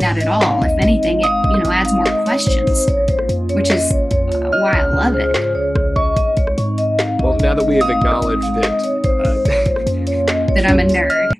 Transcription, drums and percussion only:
0.00 closed hi-hat
0.21 closed hi-hat
0.41 snare, clap, closed hi-hat
0.62 kick
0.82 kick, closed hi-hat
1.03 closed hi-hat
1.24 closed hi-hat
1.44 kick
1.54 cross-stick
1.65 closed hi-hat
1.85 closed hi-hat
2.06 snare, clap, closed hi-hat
2.26 closed hi-hat
2.46 kick, closed hi-hat
2.67 kick, open hi-hat
2.88 kick, closed hi-hat
3.08 kick, closed hi-hat
3.19 cross-stick
3.29 closed hi-hat
3.49 closed hi-hat
3.70 snare, clap, closed hi-hat
3.91 kick
4.11 kick, closed hi-hat
4.31 closed hi-hat
4.73 kick
5.34 snare, clap
5.76 kick, cross-stick
5.96 kick
6.17 kick, closed hi-hat
6.37 kick, closed hi-hat
6.47 cross-stick
6.58 closed hi-hat
6.78 closed hi-hat
6.99 snare, clap, closed hi-hat
7.19 kick
7.39 kick, closed hi-hat
7.60 closed hi-hat
7.81 closed hi-hat
8.02 kick
8.12 cross-stick
8.22 closed hi-hat
8.42 closed hi-hat
8.63 snare, clap, closed hi-hat
8.84 closed hi-hat
9.04 kick, closed hi-hat
9.25 kick, open hi-hat
9.45 kick, closed hi-hat
9.66 kick, closed hi-hat
9.76 cross-stick
9.87 closed hi-hat
10.07 closed hi-hat
10.28 snare, clap, closed hi-hat
10.48 kick
10.68 kick, closed hi-hat
10.89 closed hi-hat
11.10 closed hi-hat

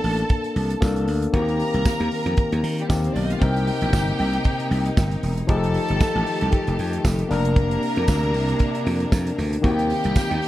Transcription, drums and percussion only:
0.04 open hi-hat
0.18 closed hi-hat
0.29 kick, closed hi-hat
0.44 closed hi-hat
0.56 open hi-hat
0.70 closed hi-hat
0.82 kick, snare, tambourine
0.96 closed hi-hat
1.08 open hi-hat
1.22 closed hi-hat
1.34 kick, closed hi-hat
1.49 closed hi-hat
1.60 open hi-hat
1.74 closed hi-hat
1.85 kick, snare, tambourine
2.00 closed hi-hat
2.11 open hi-hat
2.26 closed hi-hat
2.37 kick, closed hi-hat
2.52 closed hi-hat
2.64 open hi-hat
2.78 closed hi-hat
2.90 kick, snare, tambourine
3.04 closed hi-hat
3.16 open hi-hat
3.30 closed hi-hat
3.42 kick, closed hi-hat
3.56 closed hi-hat
3.67 open hi-hat
3.81 closed hi-hat
3.93 kick, snare, tambourine
4.07 closed hi-hat
4.19 open hi-hat
4.33 closed hi-hat
4.44 kick, closed hi-hat
4.60 closed hi-hat
4.71 open hi-hat
4.86 closed hi-hat
4.97 kick, snare, tambourine
5.11 closed hi-hat
5.23 open hi-hat
5.38 closed hi-hat
5.49 kick, closed hi-hat
5.64 closed hi-hat
5.74 open hi-hat
5.88 closed hi-hat
6.00 kick, snare, tambourine
6.15 closed hi-hat
6.26 open hi-hat
6.41 closed hi-hat
6.52 kick, closed hi-hat
6.67 closed hi-hat
6.79 open hi-hat
6.93 closed hi-hat
7.05 kick, snare, tambourine
7.19 closed hi-hat
7.31 snare, open hi-hat
7.45 closed hi-hat
7.56 kick, closed hi-hat
7.71 closed hi-hat
7.83 open hi-hat
7.96 closed hi-hat
8.08 kick, snare, tambourine
8.23 closed hi-hat
8.34 open hi-hat
8.49 closed hi-hat
8.59 kick, closed hi-hat
8.75 closed hi-hat
8.86 open hi-hat
9.00 closed hi-hat
9.12 kick, snare, tambourine
9.27 closed hi-hat
9.39 snare, open hi-hat
9.53 closed hi-hat
9.64 kick, closed hi-hat
9.79 closed hi-hat
9.90 open hi-hat
10.04 closed hi-hat
10.16 kick, snare, tambourine
10.31 closed hi-hat
10.42 open hi-hat

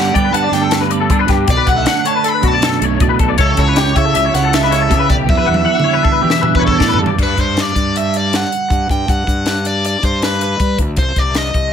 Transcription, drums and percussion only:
0.15 kick, closed hi-hat
0.34 closed hi-hat
0.53 snare, closed hi-hat
0.71 snare, closed hi-hat
0.91 closed hi-hat
1.10 kick, closed hi-hat
1.28 kick, snare, closed hi-hat
1.48 kick, closed hi-hat
1.67 kick, closed hi-hat
1.86 snare, closed hi-hat
2.05 closed hi-hat
2.24 closed hi-hat
2.43 kick, closed hi-hat
2.62 snare, closed hi-hat
2.82 closed hi-hat
3.00 kick, closed hi-hat
3.19 kick, closed hi-hat
3.38 kick, closed hi-hat
3.57 kick, closed hi-hat
3.76 snare, closed hi-hat
3.96 kick, closed hi-hat
4.15 closed hi-hat
4.34 snare, closed hi-hat
4.53 snare, closed hi-hat
4.72 snare, closed hi-hat
4.91 kick, closed hi-hat
5.10 kick, closed hi-hat
5.29 kick, high tom
5.54 high tom
5.80 mid tom
6.05 kick
6.30 snare
6.43 mid tom
6.55 kick
6.68 kick
6.80 kick, snare
6.94 floor tom
7.06 floor tom
7.19 kick, crash
7.38 kick, closed hi-hat
7.57 snare, closed hi-hat
7.76 kick, closed hi-hat
7.96 closed hi-hat
8.14 closed hi-hat
8.33 snare, closed hi-hat
8.52 closed hi-hat
8.70 kick, closed hi-hat
8.89 kick, closed hi-hat
9.08 kick, closed hi-hat
9.27 kick, closed hi-hat
9.46 snare, closed hi-hat
9.65 closed hi-hat
9.85 closed hi-hat
10.03 kick, closed hi-hat
10.22 snare, closed hi-hat
10.41 closed hi-hat
10.60 kick, closed hi-hat
10.78 kick, closed hi-hat
10.96 kick, closed hi-hat
11.16 kick, closed hi-hat
11.35 snare, closed hi-hat
11.54 kick, closed hi-hat

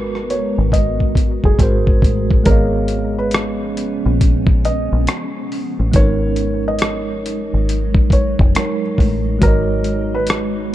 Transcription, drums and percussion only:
0.15 cross-stick
0.30 closed hi-hat
0.72 kick, closed hi-hat
1.00 kick
1.15 kick, closed hi-hat
1.44 kick
1.59 kick, closed hi-hat
1.87 kick
2.02 kick, closed hi-hat
2.31 kick
2.46 kick, closed hi-hat
2.88 closed hi-hat
3.31 cross-stick, closed hi-hat
3.77 closed hi-hat
4.21 kick, closed hi-hat
4.47 kick
4.65 closed hi-hat
5.07 cross-stick, closed hi-hat
5.52 open hi-hat
5.93 kick, closed hi-hat
6.36 closed hi-hat
6.79 cross-stick, closed hi-hat
7.26 closed hi-hat
7.69 closed hi-hat
7.95 kick
8.10 kick, closed hi-hat
8.39 kick
8.55 cross-stick, closed hi-hat
8.98 kick, open hi-hat
9.42 kick, closed hi-hat
9.84 closed hi-hat
10.27 cross-stick, closed hi-hat

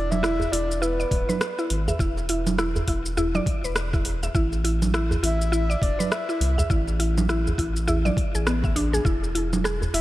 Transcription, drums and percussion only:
0.12 low conga, shaker
0.24 cross-stick, shaker
0.40 djembe bass, shaker
0.53 open hi-hat, djembe slap
0.71 shaker
0.83 shaker
1.00 shaker
1.11 kick, open hi-hat
1.29 low conga, shaker
1.41 cross-stick, shaker
1.59 shaker
1.70 open hi-hat
1.88 djembe tone, djembe bass, shaker
1.99 kick, shaker
2.17 djembe slap, djembe tone, shaker
2.29 open hi-hat
2.47 low conga, shaker
2.59 cross-stick, shaker
2.76 djembe bass, shaker
2.88 kick, open hi-hat, djembe slap
3.06 shaker
3.18 djembe bass, shaker
3.35 low conga, shaker
3.46 kick, open hi-hat
3.65 shaker
3.76 cross-stick, shaker
3.93 kick, djembe tone, shaker
4.05 open hi-hat, djembe tone
4.23 djembe tone, shaker
4.35 kick, shaker
4.53 djembe slap, shaker
4.65 open hi-hat
4.82 low conga, shaker
4.94 cross-stick, shaker
5.11 djembe bass, shaker
5.24 open hi-hat, djembe slap
5.41 shaker
5.53 shaker
5.71 shaker
5.82 kick, open hi-hat
6.00 low conga, shaker
6.12 cross-stick, shaker
6.29 shaker
6.41 open hi-hat
6.58 djembe tone, djembe bass, shaker
6.70 kick, shaker
6.87 djembe slap, djembe tone, shaker
7.00 open hi-hat
7.18 low conga, shaker
7.29 cross-stick, shaker
7.47 djembe bass, shaker
7.58 kick, open hi-hat, djembe slap
7.76 shaker
7.88 djembe bass, shaker
8.06 low conga, shaker
8.17 kick, open hi-hat
8.35 shaker
8.47 cross-stick, shaker
8.64 kick, djembe tone, shaker
8.76 open hi-hat, djembe tone
8.93 djembe tone, shaker
9.05 kick, shaker
9.23 djembe slap, shaker
9.35 open hi-hat
9.53 low conga, shaker
9.65 cross-stick, shaker
9.82 djembe bass, shaker
9.94 open hi-hat, djembe slap

